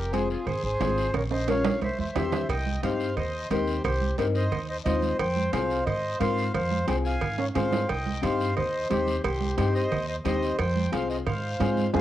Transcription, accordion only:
0.00 0.12 G4 medium
0.00 0.12 A#4 medium
0.13 0.29 G#4 medium
0.13 0.28 C5 medium
0.30 0.46 F4 medium
0.30 0.46 G#4 medium
0.46 0.63 G#4 medium
0.46 0.62 C5 medium
0.64 1.11 G#4 medium
0.64 1.16 C5 loud
1.15 1.23 A#4 medium
1.15 1.23 C#5 medium
1.32 1.48 C5 medium
1.32 1.47 D#5 medium
1.49 1.80 C#5 medium
1.49 1.80 F5 loud
1.83 1.99 C5 medium
1.83 1.98 E5 medium
1.99 2.15 C5 medium
1.99 2.15 E5 medium
2.16 2.48 C5 medium
2.16 2.47 E5 medium
2.49 2.81 D#5 medium
2.49 2.81 G5 medium
2.83 3.15 C5 medium
2.83 3.15 F5 medium
3.17 3.49 C5 medium
3.17 3.48 D#5 medium
3.51 3.83 G4 medium
3.51 3.82 C5 medium
3.84 4.16 G4 medium
3.84 4.16 C5 medium
4.18 4.27 G4 medium
4.18 4.25 C5 medium
4.34 4.67 C5 medium
4.34 4.66 D#5 medium
4.69 4.77 C5 medium
4.69 4.76 D#5 medium
4.85 5.17 C5 medium
4.85 5.17 D#5 medium
5.19 5.51 C5 medium
5.19 5.50 G5 loud
5.52 5.85 C5 medium
5.52 5.84 F5 medium
5.86 6.19 C5 medium
5.86 6.17 D#5 medium
6.20 6.52 C5 medium
6.20 6.52 F5 loud
6.54 6.86 C5 medium
6.54 6.85 F5 medium
6.87 6.96 C5 medium
6.87 6.95 G5 loud
7.04 7.36 F5 medium
7.04 7.39 G#5 medium
7.37 7.47 C#5 medium
7.37 7.45 F5 medium
7.55 7.87 C5 medium
7.55 7.90 F5 loud
7.88 8.21 D#5 medium
7.88 8.23 G5 loud
8.23 8.55 C5 medium
8.23 8.54 F5 medium
8.56 8.88 C5 medium
8.56 8.88 D#5 medium
8.89 9.22 G4 medium
8.89 9.21 C5 loud
9.23 9.56 G4 medium
9.23 9.55 C5 medium
9.56 9.74 G4 medium
9.56 9.74 C5 medium
9.74 10.07 C5 medium
9.74 10.05 D#5 loud
10.08 10.17 C5 medium
10.08 10.15 D#5 medium
10.25 10.57 C5 medium
10.25 10.56 D#5 loud
10.59 10.91 C5 medium
10.59 10.94 G5 medium
10.92 11.09 C5 medium
10.92 11.08 F5 medium
11.09 11.18 C5 medium
11.09 11.17 D#5 medium
11.27 11.90 C5 medium
11.27 11.90 F5 medium
11.94 12.01 G#4 medium
11.94 12.01 C5 medium
11.94 12.01 F5 medium

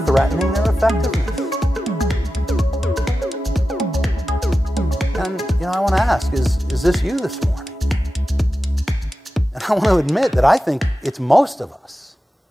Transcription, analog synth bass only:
0.07 0.35 C#2 loud
0.41 0.50 C#2 medium
0.55 1.07 C#2 loud
1.28 1.34 G#1 loud
1.62 1.71 C#2 loud
2.00 2.28 C#2 medium
2.35 2.43 C#2 medium
2.49 2.82 C#2 loud
2.83 2.92 E2 medium
2.97 3.03 B1 medium
3.46 3.52 G#1 medium
3.56 3.64 C#2 loud
3.94 4.22 C#2 medium
4.28 4.37 C#2 medium
4.42 4.94 C#2 loud
5.15 5.21 G#1 loud
5.49 5.58 C#2 loud
5.87 6.15 C#2 loud
6.22 6.30 C#2 loud
6.36 6.70 C#2 loud
6.70 6.79 B1 loud
6.84 6.90 G#1 loud
6.94 7.03 C#2 loud
7.43 7.51 C#2 loud
7.81 8.09 C#2 medium
8.15 8.24 C#2 medium
8.29 8.81 C#2 loud
9.02 9.08 G#1 loud

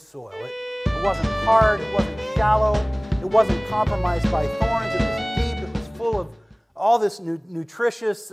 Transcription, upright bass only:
0.86 1.45 G1 medium
1.61 2.20 D2 medium
2.36 2.95 C2 medium
3.12 3.71 G1 medium
3.86 4.46 A1 medium
4.62 5.21 E1 medium
5.37 5.96 D2 medium
6.13 6.72 A1 medium

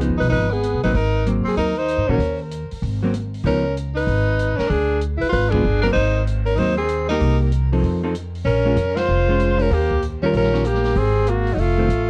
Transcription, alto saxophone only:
0.20 0.31 B4 medium
0.32 0.54 B4 loud
0.53 0.83 G#4 medium
0.83 0.97 B4 medium
0.96 1.26 A#4 medium
1.48 1.57 G#4 medium
1.59 1.80 A#4 medium
1.78 2.11 C5 medium
2.09 2.40 A#4 medium
3.47 3.75 A#4 medium
3.97 4.60 B4 loud
4.59 4.71 A#4 medium
4.70 5.01 G#4 medium
5.21 5.32 B4 medium
5.33 5.53 B4 loud
5.51 5.83 G#4 medium
5.83 5.89 A#4 medium
5.93 6.23 C5 loud
6.46 6.60 A#4 medium
6.58 6.78 C5 loud
6.78 7.07 G#4 medium
7.10 7.39 A#4 medium
8.46 8.99 A#4 medium
8.98 9.63 C5 loud
9.61 9.75 A#4 medium
9.74 10.03 G4 medium
10.26 10.34 A#4 medium
10.37 10.68 A#4 loud
10.67 11.00 G4 medium
10.98 11.31 G#4 medium
11.30 11.56 F#4 medium
11.55 11.62 D#4 medium
11.60 12.10 F4 medium

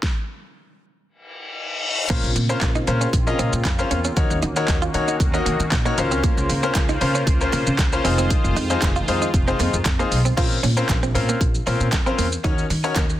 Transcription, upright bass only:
2.10 2.19 A#1 loud
2.24 2.32 A#1 loud
2.36 2.53 A#2 loud
2.61 2.78 A#1 medium
2.87 3.04 A#2 loud
3.13 3.30 A#1 loud
3.39 3.48 A#2 medium
3.53 3.61 A#2 loud
3.65 3.82 F2 medium
3.91 4.08 E2 medium
4.17 4.26 D#2 loud
4.31 4.38 D#2 loud
4.43 4.60 D#3 loud
4.68 4.85 D#2 loud
4.94 5.21 D#3 loud
5.20 5.37 D#2 loud
5.46 5.55 D#3 loud
5.60 5.68 D#3 loud
5.72 5.89 A#2 loud
5.98 6.24 C#2 medium
6.37 6.45 C#2 loud
6.50 6.66 C#3 loud
6.75 6.92 C#2 medium
7.01 7.18 C#3 loud
7.27 7.44 C#2 loud
7.53 7.62 C#3 loud
7.67 7.75 C#3 loud
7.79 7.95 C#2 loud
8.05 8.30 F1 loud
8.44 8.52 F1 medium
8.56 8.73 F2 loud
8.82 8.99 F1 loud
9.08 9.25 F2 medium
9.34 9.51 F1 loud
9.60 9.69 F2 loud
9.74 9.81 F2 medium
9.86 10.02 F2 loud
10.12 10.28 B1 medium
10.37 10.54 A#1 loud
10.63 10.80 A#2 loud
10.89 11.17 A#1 loud
11.15 11.32 A#2 loud
11.41 11.58 A#1 loud
11.67 11.76 A#2 loud
11.80 11.88 A#2 loud
11.92 12.09 F2 medium
12.19 12.35 E2 medium
12.44 12.61 D#2 loud
12.70 12.87 D#3 loud
12.96 13.13 D#2 loud

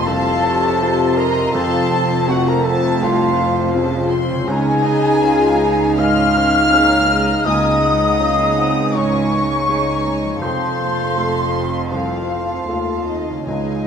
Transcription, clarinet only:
0.06 1.18 A4 loud
1.17 1.53 A#4 loud
1.53 2.30 A4 loud
2.28 2.50 F#4 loud
2.49 2.67 A#4 loud
2.65 3.03 A4 loud
3.02 3.74 F4 medium
4.48 6.01 G#4 loud
5.99 7.47 F5 loud
7.46 8.97 D#5 loud
8.96 10.41 C#5 loud
10.42 11.60 C5 loud
11.92 13.08 F4 medium
13.07 13.46 D#4 medium
13.47 13.86 D#4 medium

